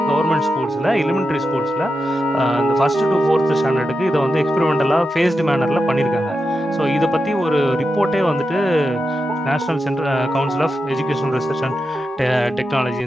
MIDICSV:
0, 0, Header, 1, 6, 480
1, 0, Start_track
1, 0, Tempo, 779221
1, 392, Time_signature, 6, 3, 24, 8
1, 1352, Tempo, 744417
1, 3752, Tempo, 754717
1, 6152, Tempo, 806452
1, 7112, Tempo, 867052
1, 7592, Tempo, 953895
1, 8011, End_track
2, 0, Start_track
2, 0, Title_t, "Flute"
2, 0, Program_c, 0, 73
2, 0, Note_on_c, 0, 83, 47
2, 385, Note_off_c, 0, 83, 0
2, 635, Note_on_c, 0, 82, 44
2, 1339, Note_off_c, 0, 82, 0
2, 1359, Note_on_c, 0, 82, 48
2, 1829, Note_off_c, 0, 82, 0
2, 1839, Note_on_c, 0, 82, 46
2, 2071, Note_off_c, 0, 82, 0
2, 2082, Note_on_c, 0, 82, 47
2, 2792, Note_off_c, 0, 82, 0
2, 2815, Note_on_c, 0, 82, 48
2, 3274, Note_off_c, 0, 82, 0
2, 3520, Note_on_c, 0, 80, 48
2, 4223, Note_off_c, 0, 80, 0
2, 4245, Note_on_c, 0, 80, 40
2, 4711, Note_off_c, 0, 80, 0
2, 4721, Note_on_c, 0, 83, 45
2, 4955, Note_off_c, 0, 83, 0
2, 4969, Note_on_c, 0, 83, 45
2, 5661, Note_off_c, 0, 83, 0
2, 5677, Note_on_c, 0, 83, 36
2, 6145, Note_off_c, 0, 83, 0
2, 6399, Note_on_c, 0, 82, 37
2, 6862, Note_off_c, 0, 82, 0
2, 6867, Note_on_c, 0, 82, 34
2, 7107, Note_off_c, 0, 82, 0
2, 7119, Note_on_c, 0, 82, 33
2, 7585, Note_off_c, 0, 82, 0
2, 7838, Note_on_c, 0, 83, 33
2, 8011, Note_off_c, 0, 83, 0
2, 8011, End_track
3, 0, Start_track
3, 0, Title_t, "Oboe"
3, 0, Program_c, 1, 68
3, 0, Note_on_c, 1, 75, 53
3, 383, Note_off_c, 1, 75, 0
3, 637, Note_on_c, 1, 76, 55
3, 1340, Note_off_c, 1, 76, 0
3, 1356, Note_on_c, 1, 76, 52
3, 1827, Note_off_c, 1, 76, 0
3, 1832, Note_on_c, 1, 75, 52
3, 2067, Note_off_c, 1, 75, 0
3, 2076, Note_on_c, 1, 75, 48
3, 2789, Note_off_c, 1, 75, 0
3, 2798, Note_on_c, 1, 75, 55
3, 3265, Note_off_c, 1, 75, 0
3, 3506, Note_on_c, 1, 80, 47
3, 4216, Note_off_c, 1, 80, 0
3, 4226, Note_on_c, 1, 80, 51
3, 4701, Note_off_c, 1, 80, 0
3, 4720, Note_on_c, 1, 78, 44
3, 4954, Note_off_c, 1, 78, 0
3, 4964, Note_on_c, 1, 78, 44
3, 5658, Note_off_c, 1, 78, 0
3, 5672, Note_on_c, 1, 78, 45
3, 6142, Note_off_c, 1, 78, 0
3, 6390, Note_on_c, 1, 76, 36
3, 6857, Note_off_c, 1, 76, 0
3, 6872, Note_on_c, 1, 73, 34
3, 7109, Note_off_c, 1, 73, 0
3, 7126, Note_on_c, 1, 73, 41
3, 7589, Note_off_c, 1, 73, 0
3, 7837, Note_on_c, 1, 75, 38
3, 8011, Note_off_c, 1, 75, 0
3, 8011, End_track
4, 0, Start_track
4, 0, Title_t, "Bassoon"
4, 0, Program_c, 2, 70
4, 0, Note_on_c, 2, 70, 93
4, 396, Note_on_c, 2, 68, 72
4, 405, Note_off_c, 2, 70, 0
4, 774, Note_off_c, 2, 68, 0
4, 878, Note_on_c, 2, 71, 73
4, 1117, Note_on_c, 2, 70, 72
4, 1126, Note_off_c, 2, 71, 0
4, 1597, Note_off_c, 2, 70, 0
4, 1601, Note_on_c, 2, 68, 85
4, 1833, Note_on_c, 2, 67, 87
4, 1843, Note_off_c, 2, 68, 0
4, 2385, Note_off_c, 2, 67, 0
4, 2558, Note_on_c, 2, 67, 69
4, 3249, Note_off_c, 2, 67, 0
4, 3283, Note_on_c, 2, 71, 86
4, 3994, Note_on_c, 2, 61, 75
4, 4004, Note_off_c, 2, 71, 0
4, 4715, Note_on_c, 2, 71, 74
4, 4725, Note_off_c, 2, 61, 0
4, 5424, Note_off_c, 2, 71, 0
4, 5428, Note_on_c, 2, 63, 60
4, 5909, Note_on_c, 2, 70, 68
4, 5919, Note_off_c, 2, 63, 0
4, 6100, Note_off_c, 2, 70, 0
4, 6104, Note_on_c, 2, 70, 38
4, 6150, Note_on_c, 2, 68, 54
4, 6159, Note_off_c, 2, 70, 0
4, 6507, Note_on_c, 2, 70, 57
4, 6516, Note_off_c, 2, 68, 0
4, 6622, Note_on_c, 2, 66, 57
4, 6631, Note_off_c, 2, 70, 0
4, 6750, Note_on_c, 2, 68, 51
4, 6759, Note_off_c, 2, 66, 0
4, 6873, Note_on_c, 2, 67, 58
4, 6881, Note_off_c, 2, 68, 0
4, 7344, Note_on_c, 2, 70, 57
4, 7352, Note_off_c, 2, 67, 0
4, 7473, Note_on_c, 2, 67, 50
4, 7481, Note_off_c, 2, 70, 0
4, 7588, Note_off_c, 2, 67, 0
4, 7592, Note_on_c, 2, 68, 51
4, 8011, Note_off_c, 2, 68, 0
4, 8011, End_track
5, 0, Start_track
5, 0, Title_t, "Clarinet"
5, 0, Program_c, 3, 71
5, 0, Note_on_c, 3, 59, 61
5, 150, Note_on_c, 3, 63, 64
5, 159, Note_off_c, 3, 59, 0
5, 1124, Note_on_c, 3, 61, 63
5, 1133, Note_off_c, 3, 63, 0
5, 1831, Note_off_c, 3, 61, 0
5, 1835, Note_on_c, 3, 58, 61
5, 3082, Note_off_c, 3, 58, 0
5, 3278, Note_on_c, 3, 56, 65
5, 3968, Note_off_c, 3, 56, 0
5, 3993, Note_on_c, 3, 58, 54
5, 4227, Note_on_c, 3, 56, 52
5, 4236, Note_off_c, 3, 58, 0
5, 4474, Note_on_c, 3, 58, 49
5, 4484, Note_off_c, 3, 56, 0
5, 4715, Note_on_c, 3, 59, 52
5, 4725, Note_off_c, 3, 58, 0
5, 4962, Note_on_c, 3, 56, 47
5, 4972, Note_off_c, 3, 59, 0
5, 5189, Note_on_c, 3, 58, 49
5, 5199, Note_off_c, 3, 56, 0
5, 5430, Note_on_c, 3, 59, 60
5, 5440, Note_off_c, 3, 58, 0
5, 6149, Note_off_c, 3, 59, 0
5, 6153, Note_on_c, 3, 61, 59
5, 6851, Note_off_c, 3, 61, 0
5, 6864, Note_on_c, 3, 58, 44
5, 7402, Note_off_c, 3, 58, 0
5, 7594, Note_on_c, 3, 59, 43
5, 8011, Note_off_c, 3, 59, 0
5, 8011, End_track
6, 0, Start_track
6, 0, Title_t, "French horn"
6, 0, Program_c, 4, 60
6, 0, Note_on_c, 4, 56, 64
6, 310, Note_off_c, 4, 56, 0
6, 403, Note_on_c, 4, 49, 64
6, 1036, Note_off_c, 4, 49, 0
6, 1119, Note_on_c, 4, 49, 66
6, 1753, Note_off_c, 4, 49, 0
6, 1835, Note_on_c, 4, 51, 70
6, 2474, Note_off_c, 4, 51, 0
6, 2572, Note_on_c, 4, 51, 67
6, 3199, Note_off_c, 4, 51, 0
6, 3286, Note_on_c, 4, 52, 67
6, 3912, Note_off_c, 4, 52, 0
6, 4005, Note_on_c, 4, 52, 60
6, 4635, Note_off_c, 4, 52, 0
6, 4723, Note_on_c, 4, 51, 58
6, 5354, Note_off_c, 4, 51, 0
6, 5430, Note_on_c, 4, 51, 57
6, 6062, Note_off_c, 4, 51, 0
6, 6153, Note_on_c, 4, 49, 56
6, 6780, Note_off_c, 4, 49, 0
6, 6866, Note_on_c, 4, 51, 51
6, 7503, Note_off_c, 4, 51, 0
6, 7598, Note_on_c, 4, 56, 47
6, 8011, Note_off_c, 4, 56, 0
6, 8011, End_track
0, 0, End_of_file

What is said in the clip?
கவர்மெண்ட் ஸ்கூல்ஸில் எலிமெண்ட்ரி ஸ்கூல்ஸில் இந்த ஃபஸ்ட்டு டு ஃபோர்த் ஸ்டாண்டர்டுக்கு இதை வந்து எக்ஸ்பெரிமெண்டலாக ஃபேஸ்டு மேனரில் பண்ணியிருக்காங்க ஸோ இதை பற்றி ஒரு ரிப்போர்ட்டே வந்துட்டு national central council of educational research and technology